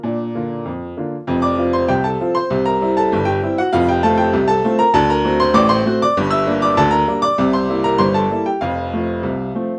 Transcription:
<<
  \new Staff \with { instrumentName = "Upright piano" } { \time 2/4 \key bes \major \tempo 4 = 98 <bes' bes''>4 r4 | \key f \major r16 <d'' d'''>8 <c'' c'''>16 <g' g''>16 <a' a''>8 <c'' c'''>16~ | <c'' c'''>16 <bes' bes''>8 <a' a''>8 <g' g''>8 <ges' ges''>16 | <f' f''>16 <g' g''>16 <a' a''>16 <g' g''>8 <a' a''>8 <bes' bes''>16 |
<a' a''>16 <bes' bes''>8 <c'' c'''>16 <d'' d'''>16 <c'' c'''>8 <d'' d'''>16 | r16 <e'' e'''>8 <d'' d'''>16 <a' a''>16 <bes' bes''>8 <d'' d'''>16~ | <d'' d'''>16 <c'' c'''>8 <bes' bes''>16 <c'' c'''>16 <a' a''>8 <g' g''>16 | <f' f''>2 | }
  \new Staff \with { instrumentName = "Upright piano" } { \clef bass \time 2/4 \key bes \major <bes, d'>8 <d bes f'>8 f,8 <d bes f'>8 | \key f \major <f,, f,>8 <f c' f'>8 <c, c>8 <f c' f'>8 | <c, c>8 <g c' e'>8 <g,, g,>8 <g c' e'>8 | <f,, f,>8 <a c' f'>8 <c, c>8 <a c' f'>8 |
<d, d>8 <a c' fis'>8 <a,, a,>8 <a c' fis'>8 | <g,, g,>8 <g bes d'>8 <d, d>8 <g bes d'>8 | <c, c>8 <g bes e'>8 <g,, g,>8 <g bes e'>8 | <f,, f,>8 <f a c'>8 <c, c>8 <f a c'>8 | }
>>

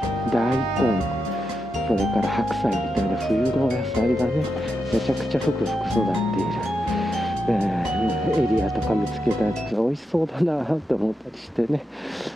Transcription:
<<
  \new Staff \with { instrumentName = "Vibraphone" } { \time 4/4 \key ees \mixolydian \tempo 4 = 123 g''4. f''2 f''8 | \key aes \major g''8 aes''4 f''4 ees''4 des''8 | c''2.~ c''8 g''8 | aes''8 bes''8 bes''8 aes''4 g''4. |
ges''2.~ ges''8 e''8 | }
  \new Staff \with { instrumentName = "String section" } { \time 4/4 \key ees \mixolydian << { f''1 | \key aes \major c''1 | ees''1 | des''1 |
ees''2 e''2 | } \\ { <bes g'>2 <des' g'>2 | <bes bes'>1 | <a f'>1 | <bes aes'>1 |
<des' ges'>2 b'2 | } >> }
  \new Staff \with { instrumentName = "Tenor saxophone" } { \time 4/4 \key ees \mixolydian ees'2 des'4. r8 | \key aes \major r1 | r1 | r1 |
r1 | }
  \new Staff \with { instrumentName = "Nylon-string guitar" } { \time 4/4 \key ees \mixolydian << { <des' f' bes'>4. <g des' f'>4 <g des' f'>4 <c' g' bes'>8~ | \key aes \major <c' g' bes'>8 <c' bes'>4 <c' g' bes'>8 <c' g' bes'>4 <c' g' bes'>4 | <c' ees' a'>8 r8 <c' ees' a'>2 <c' ees' a'>8 r8 | <aes des' f'>8 <aes des' f'>4. <aes des' f'>2 |
<des' ges' bes'>8 <des' ges' bes'>8 <des' ges' bes'>8 r8 <c' fis' b'>8 r8 <c' fis' b'>8 r8 | } \\ { g2 ees2 | aes2 ees2 | f2 c2 | bes,2 f2 |
ees2 d2 | } >> }
  \new Staff \with { instrumentName = "Fingered electric bass" } { \clef bass \time 4/4 \key ees \mixolydian g,,8 r8 g,,4 ees,8 r4 ees,8 | \key aes \major aes,,4. ees,8 ees,4 g,,4 | f,,4. c,8 c,4 a,,4 | bes,,4. f,8 f,4 bes,,4 |
ees,4. des,8 d,4 a,,4 | }
  \new DrumStaff \with { instrumentName = "Drums" } \drummode { \time 4/4 <hh bd ss>8 hh8 <hh ss>8 <hh bd>8 <hh bd>8 hh8 <hh ss>8 <hh bd>8 | <hh bd>8 <hh ss>8 hh8 hh8 <hh bd ss>8 hh8 hh8 hh8 | <hh bd ss>8 hh8 <hh ss>8 hh8 <hh bd>8 hh8 <hh ss>8 hh8 | <hh bd>8 <hh ss>8 hh8 hh8 <hh bd ss>8 hh8 hh8 hh8 |
<hh bd ss>8 hh8 <hh ss>8 <hh bd>8 <hh bd>8 hh8 <hh ss>8 hh8 | }
>>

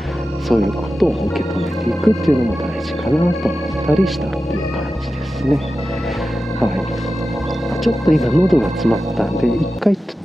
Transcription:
<<
  \new Staff \with { instrumentName = "Tonewheel organ" } { \time 12/8 \key des \lydian \tempo 4. = 49 f'4 r8 bes'8 c''4 des''4 <c'' des''>4 r8 <d'' ees''>8~ | <d'' ees''>4 e''8 c''8 <b' c''>2. r4 | }
  \new Staff \with { instrumentName = "Tonewheel organ" } { \clef bass \time 12/8 \key des \lydian <ees f des'>1. | <e bes des'>1. | }
  \new Staff \with { instrumentName = "Fretless electric bass" } { \clef bass \time 12/8 \key des \lydian des,4. f,4. ees,4. des,4. | c,4. bes,,4. c,4. bes,,4. | }
>>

